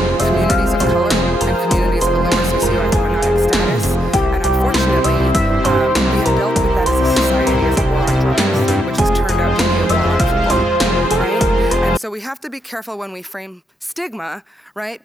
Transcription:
Already playing: F1 F3 G#3 F4 G#4 C5 C6
0.19 F1 G#3 F4 C5 E5 E6, closed hi-hat
0.35 F1
0.50 C2 F5 F6, kick, closed hi-hat
0.65 G#3 F4 C5
0.80 C2 C5 C6, closed hi-hat, mid tom
1.10 F1 G#3 F4 A#4, snare, closed hi-hat
1.34 C5 C6
1.41 F1 A#4 A#5, closed hi-hat
1.71 F1 G#3 F4 C5, kick, closed hi-hat
2.01 F1 C5 C6, closed hi-hat
2.16 G#3 F4 C5
2.32 F1 C5 C6, snare, closed hi-hat
2.62 F1 G#3 F4 A#4 C5 A#5, closed hi-hat, mid tom
2.77 F1
2.92 F1 G#4 G#5, kick, closed hi-hat
3.07 G#3 F4 C5
3.23 F1, closed hi-hat
3.53 F1 G#3 F4 A#4, snare, closed hi-hat
3.68 mid tom
3.83 F1, closed hi-hat
4.13 C2 C3 G3 C4 E4 G4 C5 G5, kick, closed hi-hat
4.44 C2 G4 G5, closed hi-hat
4.59 C3 G3 E4 C5
4.74 C2 C5 C6, snare, closed hi-hat
5.04 C2 C3 G3 E4 C5 E5 E6, closed hi-hat
5.20 C2
5.34 G2 E5 E6, kick, closed hi-hat
5.50 C3 G3 E4 C5
5.64 G2 C5 C6, closed hi-hat, mid tom
5.95 C2 C3 G3 E4 A#4, snare, closed hi-hat
6.25 C2 A#4 A#5, closed hi-hat
6.56 C2 C3 G3 E4 C5, kick, closed hi-hat
6.86 C2 C5 C6, closed hi-hat
7.01 C3 G3 E4 C5
7.16 C2 C5 C6, snare, closed hi-hat
7.46 C2 C3 G3 E4 A#4 C5 A#5, closed hi-hat, mid tom
7.62 C2
7.77 C2 G4 G5, kick, closed hi-hat
7.92 C3 G3 E4 C5
8.07 C2 C3 G3 E4 C5, closed hi-hat
8.23 C3 G3 E4 A#4
8.38 G2, snare, closed hi-hat
8.53 C3 G3 E4 C5, mid tom
8.68 G2, closed hi-hat
8.98 F1 F3 G#3 F4 G#4 C5 G#5, kick, closed hi-hat
9.29 F1 G#4 G#5, closed hi-hat
9.44 G#3 F4 C5
9.59 F1 C5 C6, snare, closed hi-hat
9.89 F1 G#3 F4 C5 E5 E6, closed hi-hat
10.05 F1
10.20 C2 F5 F6, kick, closed hi-hat
10.35 G#3 F4 C5
10.50 C2 C5 C6, closed hi-hat, mid tom
10.80 F1 G#3 F4 A#4, snare, closed hi-hat
11.10 F1 A#4 A#5, closed hi-hat
11.41 F1 G#3 F4 C5, kick, closed hi-hat
11.71 F1 C5 C6, closed hi-hat
11.86 G#3 F4 C5

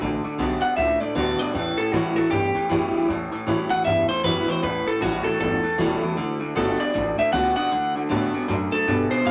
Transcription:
0.00 A1 D3 A3
0.24 D3 A3, muted upright bass stroke
0.38 B1 D3 A3 B3 D4 F#4
0.62 D3 B3 D4 F#4 F#5
0.77 C#2 A2 D3 A3 E5
1.00 D3 A3 D5, muted upright bass stroke
1.15 D2 D3 A3 B3 D4 F#4 B4
1.39 D3 B3 D4 F#4 D5, muted upright bass stroke
1.54 E2 A2 E3 B4
1.78 A2 E3 A4, muted upright bass stroke
1.92 A2 E3 F#3 G3 C#4 E4 F#4
2.16 A2 F#3 C#4 E4 A4, muted upright bass stroke
2.31 E2 G2 A2 E3 G4
2.55 A2 E3, muted upright bass stroke
2.69 F#2 A2 E3 F#3 G3 C#4 E4
2.94 A2 F#3, muted upright bass stroke
3.08 E2 A2 E3
3.32 A2 E3, muted upright bass stroke
3.46 A2 E3 F#3 G3 C#4 E4
3.70 A2 F#3 C#4 E4 F#5, muted upright bass stroke
3.85 E2 G2 A2 E3 E5
4.09 A2 E3 C5, muted upright bass stroke
4.24 F#2 A2 E3 F#3 G3 C#4 E4 B4
4.47 A2 F#3 C#4 E4 C5, muted upright bass stroke
4.63 E2 A2 E3 B4
4.86 A2 E3 A4, muted upright bass stroke
5.01 A1 A2 E3 F#3 G3 C#4 E4 F#4
5.24 A2 F#3 C#4 E4 A4, muted upright bass stroke
5.40 G1 E2 A2 E3 A4
5.63 A2 E3, muted upright bass stroke
5.78 E1 A2 E3 F#3 G3 C#4 E4
6.01 A2 F#3 C#4 E4, muted upright bass stroke
6.16 F#1 D3 A3
6.40 D3 A3, muted upright bass stroke
6.55 G1 D3 A3 B3 D4 F#4 A4
6.79 D3 B3 D4 F#4 D5
6.94 A1 A2 D3 A3
7.18 D3 A3 E5, muted upright bass stroke
7.32 C#2 D3 A3 B3 D4 F#4 F#5
7.56 D3 B3 D4 F#4 F#5, muted upright bass stroke
7.71 D2 D3 A3
7.96 D3 A3, muted upright bass stroke
8.09 A2 D3 A3 B3 D4 F#4
8.33 D3 B3 D4 F#4, muted upright bass stroke
8.48 F#2 D3 A3
8.72 D3 A3 A4, muted upright bass stroke
8.87 G2 B2 D3 B3
9.10 D3 B3 C5, muted upright bass stroke
9.25 A2 E3 F5

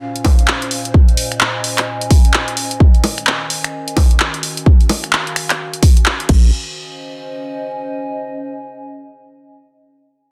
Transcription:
Already playing: A#2 C#4 C5 F5
0.16 closed hi-hat
0.25 kick, open hi-hat, high bongo
0.39 closed hi-hat
0.47 D#5, clap
0.60 G#5, closed hi-hat
0.71 open hi-hat
0.85 closed hi-hat
0.94 kick
1.09 closed hi-hat
1.17 open hi-hat
1.32 finger snap, closed hi-hat
1.41 clap
1.64 open hi-hat
1.78 finger snap, clap, closed hi-hat
2.01 closed hi-hat
2.11 kick, open hi-hat
2.25 closed hi-hat
2.34 clap
2.48 closed hi-hat
2.57 open hi-hat
2.71 closed hi-hat
2.80 D#3, kick
2.94 closed hi-hat
3.04 open hi-hat, high bongo
3.18 finger snap, closed hi-hat
3.27 clap
3.50 open hi-hat
3.64 finger snap, closed hi-hat
3.88 F#4, closed hi-hat
3.97 kick, open hi-hat, high bongo
4.11 closed hi-hat
4.20 clap
4.34 F5, closed hi-hat
4.43 open hi-hat
4.57 closed hi-hat
4.66 kick
4.81 closed hi-hat
4.89 open hi-hat, high bongo
5.04 finger snap, closed hi-hat
5.13 clap
5.27 closed hi-hat
5.36 finger snap, open hi-hat
5.50 finger snap, clap, closed hi-hat
5.74 closed hi-hat
5.83 kick, open hi-hat
5.97 closed hi-hat
6.06 clap
6.20 closed hi-hat
6.29 A#1 C#4, kick, crash
6.38 C5
6.68 D#5
6.74 G#5

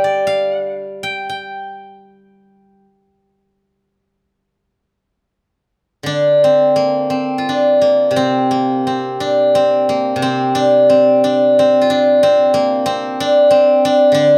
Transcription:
Already playing: D3 G3 C5 F5 G5
0.04 D5
0.27 F5
1.03 G5
1.29 G5
6.03 D3 D4
6.44 C4
6.76 A#3
7.10 C4
7.38 F4
7.49 D4
7.81 A#3
8.11 C3
8.16 C4
8.51 A#3
8.87 C4
9.20 D4
9.55 C4
9.89 A#3
10.16 C3
10.22 C4
10.55 D4
10.90 C4
11.24 D4
11.59 C4
11.81 F4
11.90 D4
12.23 C4
12.54 A#3
12.86 C4
13.20 D4
13.51 C4
13.85 D4
14.12 D3 D4

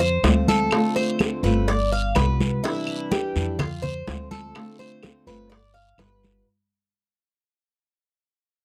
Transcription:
Already playing: F2
0.00 C5, high conga
0.23 D2 F3 A3 C4 F4, high bongo, low bongo, high conga, short guiro
0.48 A4, high conga, short guiro
0.71 D3 A3 C4 F4, high bongo, high conga, long guiro, claves
0.96 C5, high bongo, high conga
1.19 D3 A3 C4 F4, high bongo, high conga, short guiro, claves
1.43 G1 A3 C4 F4 B4, high bongo, high conga, short guiro
1.68 D5, muted steel-string acoustic guitar stroke, high bongo, high conga, long guiro
1.92 F5, high conga
2.15 C2 G3 B3 F4 B4, high bongo, low bongo, high conga, short guiro, claves
2.40 high bongo, high conga, short guiro
2.63 C3 E3 G3 D4 E4, high bongo, high conga, long guiro
2.87 high conga, claves
3.11 E3 G3 D4 E4 G4, high bongo, high conga, short guiro
3.36 F2 E3 G3 D4 E4, high conga, short guiro
3.59 F4, muted steel-string acoustic guitar stroke, high bongo, high conga, low conga, long guiro, claves
3.82 C5, high conga, low conga
4.07 D2 F3 A3 C4 F4, high bongo, low bongo, high conga, short guiro
4.31 A4, high conga, short guiro
4.55 D3 A3 C4 F4, high bongo, high conga, long guiro, claves
4.79 C5, high bongo, high conga
5.03 D3 A3 C4 F4, high bongo, high conga, short guiro, claves
5.26 G1 A3 C4 F4 B4, high bongo, high conga, short guiro
5.49 D5, muted steel-string acoustic guitar stroke, high bongo, high conga, long guiro
5.74 F5, high conga
5.98 G1 G3 B3 F4 B4, high bongo, low bongo, high conga, short guiro, claves
6.23 high bongo, high conga, short guiro

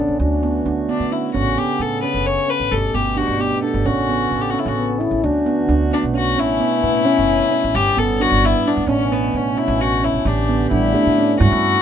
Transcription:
Already playing: C#3 B3 C#4 D4 A4
0.08 A1
0.19 D2 D3 A3 D4 F#4
0.43 B3
0.66 D2 D4
0.89 B3 D4
1.00 D3
1.12 C#4 E4
1.33 A1 C#3 B3 C#4 F#4 A4
1.58 B3 G4
1.79 A2 A4
2.03 C#4 B4
2.14 F#1
2.26 C#5
2.49 C#4 B4
2.60 A1
2.71 G1 B2 A3 G4 A4
2.94 G1 B3 G4
3.17 D4 F#4
3.28 G1
3.39 B3 G4
3.63 D4 A4
3.74 G1
3.85 A1 C#3 B3 C#4 F#4 A4
4.09 B3
4.31 A1
4.41 G4
4.50 C#4 F#4
4.59 E4
4.66 A1 F#4
4.76 B3
5.00 C#4 E4
5.11 A1
5.22 D2 D3 A3 D4 F#4
5.46 B3
5.69 D2 D4
5.91 B3 D4
6.03 B1
6.14 C#4 F#4
6.37 A1 B2 C#4 E4
6.60 B3
6.78 A#3
6.83 A2 B3
7.05 C#4
7.18 F#1
7.51 C#4
7.64 A1
7.74 G1 A2 G3 B3 G4
7.97 G1 B3 A4
8.20 D4 F#4
8.32 G1
8.43 B3 E4
8.65 D4
8.77 G1
8.87 A1 B2 A3 C#4
9.12 B3
9.34 A1 C#4
9.57 C#4 E4
9.68 A1
9.81 F#4
10.03 C#4 E4
10.14 A1
10.25 A1 D3 D4 G4
10.49 B3
10.71 A1 G3 D4 E4
10.95 A3 D4
11.07 A2
11.18 C#4
11.40 G2 E4 F#4

